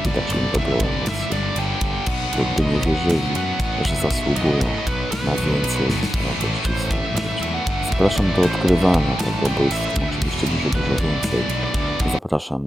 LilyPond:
<<
  \new Staff \with { instrumentName = "Lead electric guitar" } { \time 4/4 \key a \dorian \tempo 4 = 118 d''8 d''8 e''8 d''8 e''8 d''8 g''8 g''8 | fis''8 fis''8 dis''8 fis''4 fis''4 e''8~ | e''8 dis''8 dis''8 b'8 b'4. r8 | r4 c''8 e''8 e''8. fis''8. e''8 |
d''8 c''8 e''8 g''8 a''8 g''8 e''8. r16 | r4 b'8 d''4~ d''16 d''8. fis''8 | }
  \new Staff \with { instrumentName = "Distorted electric guitar" } { \clef bass \time 4/4 \key a \dorian <g, d g>8 <g, d g>8 <g, d g>8 <g, d g>8 <g, d g>8 <g, d g>8 <g, d g>8 <g, d g>8 | <b, fis b>8 <b, fis b>8 <b, fis b>8 <b, fis b>8 <b, fis b>8 <b, fis b>8 <b, fis b>8 <b, fis b>8 | <b, fis b>8 <b, fis b>8 <b, fis b>8 <b, fis b>8 <b, fis b>8 <b, fis b>8 <b, fis b>8 <b, fis b>8 | <a, e a>8 <a, e a>8 <a, e a>8 <a, e a>8 <a, e a>8 <a, e a>8 <a, e a>8 <a, e a>8 |
<a, e a>8 <a, e a>8 <a, e a>8 <a, e a>8 <a, e a>8 <a, e a>8 <a, e a>8 <a, e a>8 | <e, b, e>8 <e, b, e>8 <e, b, e>8 <e, b, e>8 <e, b, e>8 <e, b, e>8 <e, b, e>8 <e, b, e>8 | }
  \new Staff \with { instrumentName = "Picked electric bass" } { \clef bass \time 4/4 \key a \dorian g,,8 g,,8 e,8 g,,8 g,,8 g,,8 g,,8 g,,8 | b,,8 b,,8 b,,4 b,,8 fis,8 a,,8 fis,,8 | b,,8 b,,8 a,8 b,,8 b,,8 b,,8 b,,8 g,,8 | a,,8 a,,8 a,,4 a,,8 e,8 g,,8 e,,8 |
a,,8 a,,8 g,8 a,,8 a,,8 a,,8 a,,8 d,8 | e,,8 e,,8 e,,4 e,,8 b,,8 d,8 b,,8 | }
  \new DrumStaff \with { instrumentName = "Drums" } \drummode { \time 4/4 <bd cymr>8 cymr8 <bd cymr>8 <bd cymr>8 <cymr sn>8 cymr8 cymr8 <bd cymr>8 | <cymc bd>8 cymr8 <bd cymr>8 <bd cymr>8 <cymr sn>8 cymr8 <bd cymr>8 <bd cymr>8 | <bd cymr>8 cymr8 <bd cymr>8 <bd cymr>8 <cymr sn>8 cymr8 cymr8 sn16 sn16 | <cymc bd>8 cymr8 <bd cymr>8 <bd cymr>8 <cymr sn>8 cymr8 <bd cymr>8 <bd cymr>8 |
<bd cymr>8 cymr8 <bd cymr>8 <bd cymr>8 <cymr sn>8 cymr8 cymr8 <bd cymr>8 | <cymc bd>8 cymr8 <bd cymr>8 <bd cymr>8 <cymr sn>8 cymr8 <bd cymr>8 <bd cymr>8 | }
>>